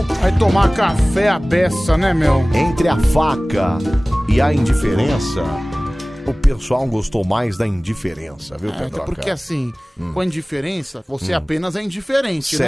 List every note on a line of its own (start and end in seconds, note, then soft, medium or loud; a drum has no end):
0.00 0.17 A#1 medium
0.22 0.50 F2 medium
0.22 0.67 F3 medium
0.22 0.68 A#3 medium
0.22 0.68 D#4 medium
0.22 0.68 G#4 medium
0.22 0.47 G5 medium
0.22 kick medium
0.22 closed hi-hat soft
0.37 snare soft
0.48 0.59 A#2 medium
0.48 0.72 F5 medium
0.48 snare medium
0.48 closed hi-hat medium
0.61 0.71 A#1 medium
0.61 kick medium
0.73 0.97 F3 medium
0.73 0.97 A#3 medium
0.73 0.97 D#4 medium
0.73 0.98 G#4 medium
0.73 0.99 D#5 medium
0.73 muted fingered electric bass stroke soft
0.73 closed hi-hat soft
0.88 0.97 A#2 medium
0.98 1.19 A#1 medium
0.98 1.88 F3 medium
0.98 1.88 A#3 medium
0.98 1.89 D#4 medium
0.98 1.89 G#4 medium
0.98 kick loud
0.98 closed hi-hat medium
1.25 closed hi-hat soft
1.50 1.61 G2 medium
1.50 closed hi-hat medium
1.65 1.84 G2 medium
1.76 closed hi-hat soft
1.89 kick medium
2.02 2.22 A#1 medium
2.02 closed hi-hat medium
2.27 2.55 F2 medium
2.27 2.72 F3 medium
2.27 2.72 A#3 medium
2.27 2.72 D#4 medium
2.27 2.72 F4 medium
2.27 kick medium
2.27 closed hi-hat medium
2.53 2.63 A#2 medium
2.53 closed hi-hat medium
2.66 2.75 A#1 medium
2.78 3.00 F3 medium
2.78 3.01 A#3 medium
2.78 3.00 D#4 medium
2.78 3.01 G#4 medium
2.78 muted fingered electric bass stroke soft
2.78 closed hi-hat soft
2.91 3.01 A#2 medium
3.03 3.23 A#1 medium
3.03 3.93 F3 medium
3.03 3.93 A#3 medium
3.03 3.93 D#4 medium
3.03 3.93 A#4 medium
3.03 kick medium
3.03 closed hi-hat medium
3.29 closed hi-hat soft
3.55 3.65 G2 medium
3.55 closed hi-hat medium
3.67 3.87 G2 medium
3.80 closed hi-hat medium
3.93 kick medium
4.06 4.25 A#1 medium
4.06 closed hi-hat medium
4.30 4.58 F2 medium
4.30 4.75 F3 medium
4.30 4.76 A#3 medium
4.30 4.76 D#4 medium
4.30 4.76 A#4 medium
4.30 kick medium
4.30 closed hi-hat soft
4.56 4.66 A#2 medium
4.56 4.80 F5 medium
4.56 closed hi-hat medium
4.70 4.79 A#1 medium
4.70 kick medium
4.81 5.04 F3 medium
4.81 5.04 A#3 medium
4.81 5.04 D#4 medium
4.81 5.04 G4 medium
4.81 5.05 C#5 medium
4.81 muted fingered electric bass stroke soft
4.81 closed hi-hat soft
4.95 5.04 A#2 medium
5.05 8.50 A#1 medium
5.05 8.48 D#3 medium
5.05 8.51 C#4 medium
5.05 8.52 F4 medium
5.05 snare medium
5.05 splash medium